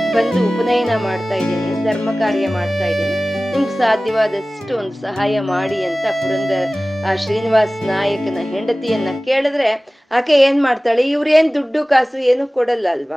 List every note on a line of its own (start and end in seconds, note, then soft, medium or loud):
0.00 0.29 D3 medium
0.00 0.13 F#3 medium
0.00 0.13 A3 medium
0.00 0.14 D4 medium
0.00 0.13 E4 loud
0.00 0.15 E5 loud
0.13 0.32 D4 medium
0.13 0.33 E4 medium
0.13 0.33 C#5 loud
0.32 0.66 F#3 medium
0.32 0.66 A3 medium
0.32 0.67 D4 medium
0.32 0.67 E4 loud
0.32 0.86 B4 loud
0.68 0.87 D4 soft
0.68 0.86 E4 medium
0.84 1.89 A2 medium
0.84 1.92 A4 medium
1.40 1.73 E3 medium
1.40 1.73 A3 medium
1.40 1.73 C#4 loud
1.40 1.72 E4 medium
1.73 1.91 C#4 soft
1.73 1.92 E4 medium
1.92 2.26 E3 medium
1.92 2.26 A3 medium
1.92 2.26 C#4 medium
1.92 2.26 E4 medium
2.27 2.46 C#4 medium
2.27 2.46 E4 medium
2.27 3.55 D5 loud
2.46 3.49 G2 medium
3.00 3.33 D3 medium
3.00 3.34 G3 medium
3.00 3.34 B3 medium
3.00 3.33 G4 medium
3.34 3.53 B3 soft
3.34 3.52 G4 medium
3.53 3.86 D3 medium
3.53 3.87 G3 medium
3.53 3.87 B3 medium
3.53 3.87 G4 medium
3.53 3.90 C#5 medium
3.88 4.07 B3 soft
3.88 4.06 G4 medium
3.88 4.07 B4 medium
4.08 5.10 D3 medium
4.08 4.91 A4 medium
4.61 5.12 B2 medium
5.16 5.66 C#3 medium
5.48 6.75 E5 loud
5.69 6.71 D3 medium
6.22 6.72 C#3 medium
6.73 7.25 G2 medium
6.73 7.29 D5 medium
7.27 8.30 A2 medium
7.27 8.68 A4 medium
7.81 8.14 E3 medium
7.81 8.14 A3 medium
7.81 8.14 C#4 medium
7.81 8.14 E4 medium
8.15 8.34 C#4 soft
8.15 8.33 E4 medium
8.34 8.85 E3 soft
8.34 8.85 A3 medium
8.34 8.86 C#4 medium
8.34 8.86 E4 medium
8.87 9.14 A2 medium
8.87 9.14 E3 medium
8.87 9.15 A3 medium
8.87 9.15 C#4 medium
8.87 9.15 E4 medium
8.87 9.19 A4 medium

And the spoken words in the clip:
ಬಂದು ಉಪನಯನ ಮಾಡ್ತಾ ಇದ್ದೀನಿ, ಧರ್ಮ ಕಾರ್ಯ ಮಾಡ್ತಾ ಇದ್ದೀನಿ. ನಿಮ್ಗೆ ಸಾಧ್ಯವಾದಷ್ಟು ಒಂದು ಸಹಾಯ ಮಾಡಿ ಅಂತ ಪುರಂದ, ಆ ಶ್ರೀನಿವಾಸ್ ನಾಯಕನ ಹೆಂಡತಿಯನ್ನ ಕೇಳಿದ್ರೆ, ಆಕೆ ಏನ್ ಮಾಡ್ತಾಳೆ ಇವ್ರೇನ್ ದುಡ್ಡು, ಕಾಸು ಏನು ಕೊಡಲ್ಲ ಅಲ್ವಾ?